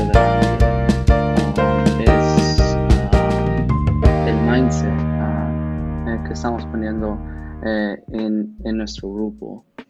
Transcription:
Already playing: grand piano G#5
0.13 fingered electric bass A#1, grand piano A#2 F4 A#4 D5, kick, ride bell
0.42 snare, ride bell
0.60 fingered electric bass C2, grand piano F4 A#4 D5, kick, ride bell
0.89 snare, ride bell
1.07 fingered electric bass D2, grand piano F4 A#4 D5, kick, ride bell
1.36 snare, ride bell
1.56 fingered electric bass D2, grand piano F4 A#4 C5, ride bell
1.86 snare, ride bell
2.06 fingered electric bass D#2, grand piano D#3 G4 A#4 D#5, kick, ride bell
2.37 snare, ride bell
2.58 fingered electric bass C2, grand piano G4 A#4 D#5, kick, ride bell
2.90 kick, snare, ride bell
3.12 fingered electric bass A#1, grand piano G4 A#4 D#5, kick, snare
3.29 snare
3.46 high tom
3.57 high tom
3.69 fingered electric bass D2, grand piano C6, mid tom
3.87 mid tom
4.02 grand piano D#2 A#3 D#4 G4, fingered electric bass D#2, kick, crash
4.06 grand piano D#5

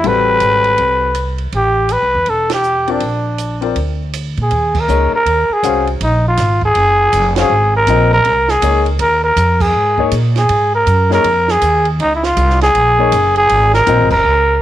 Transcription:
0.03 upright bass A1, grand piano G3 C4 F#4 A4, trumpet B4, ride
0.40 upright bass G#1, hi-hat pedal, ride
0.64 ride
0.78 upright bass C2, ride
1.15 hi-hat pedal, ride
1.38 ride
1.52 upright bass A1, trumpet G4, ride
1.89 trumpet B4, hi-hat pedal, ride
2.02 upright bass C2
2.15 upright bass E2
2.26 upright bass E1, trumpet A4, ride
2.50 snare, ride
2.54 trumpet G4
2.63 hi-hat pedal
2.87 grand piano C4 F4 A#4 D5, trumpet D4, ride
3.00 upright bass A#1, ride
3.38 hi-hat pedal, ride
3.61 grand piano C4 F4 A#4 D5, ride
3.76 upright bass D2, ride
4.13 hi-hat pedal, ride
4.37 upright bass A#2, ride
4.42 trumpet G#4
4.51 upright bass D#2, ride
4.75 kick, crash
4.80 trumpet A#4
4.88 upright bass C#2, grand piano A#3 D#4 G#4 C#5, hi-hat pedal
5.12 trumpet A#4, muted upright bass stroke
5.26 upright bass D#2, ride
5.49 trumpet G#4, muted upright bass stroke
5.63 upright bass C2, grand piano C#4 F#4 C5 F5, hi-hat pedal, ride
5.87 ride
6.01 upright bass A#1, trumpet D#4, ride
6.28 trumpet F4
6.37 upright bass G#1, snare, hi-hat pedal, ride
6.61 trumpet G#4, kick
6.75 upright bass F#1, ride
7.12 upright bass F1, hi-hat pedal, ride
7.36 grand piano C#4 F#4 C5 F5, trumpet G#4, snare, ride
7.49 upright bass G#1
7.76 trumpet A#4
7.87 upright bass A#1, grand piano C4 F4 A#4 D#5, hi-hat pedal, ride
8.13 trumpet A#4
8.25 upright bass C2, ride
8.48 trumpet G#4, snare
8.62 upright bass C#2, grand piano A#3 D#4 G#4 C#5, hi-hat pedal, ride
8.86 ride
8.99 upright bass D#2, trumpet A#4, ride
9.24 trumpet A#4
9.36 upright bass F2, hi-hat pedal, ride
9.60 trumpet G#4, kick, crash
9.73 upright bass G#2
9.97 grand piano A#3 D#4 G#4 C#5, kick
10.11 upright bass A#2, hi-hat pedal, ride
10.36 trumpet G#4, snare, ride
10.49 upright bass G#2, ride
10.75 trumpet A#4
10.86 upright bass F#2, hi-hat pedal, ride
11.10 grand piano A#3 D#4 G#4 C#5, snare
11.14 trumpet A#4
11.24 upright bass F2, ride
11.48 trumpet G#4, snare
11.62 upright bass D#2, hi-hat pedal, ride
11.85 ride
11.99 upright bass C#2, trumpet D#4, ride
12.15 trumpet E4
12.23 trumpet F4, snare
12.37 upright bass C2, hi-hat pedal, ride
12.50 snare
12.61 trumpet G#4, snare, ride
12.75 upright bass A#1, ride
12.98 grand piano A#3 D#4 G#4 C#5
13.12 upright bass F#1, hi-hat pedal, ride
13.36 trumpet G#4, ride
13.49 upright bass G#1, ride
13.74 trumpet A#4, snare
13.86 upright bass A#1, grand piano C4 F4 A#4 D#5, hi-hat pedal, ride
14.00 upright bass G#1
14.11 upright bass F#1, trumpet A#4, kick, crash
14.25 upright bass C#2

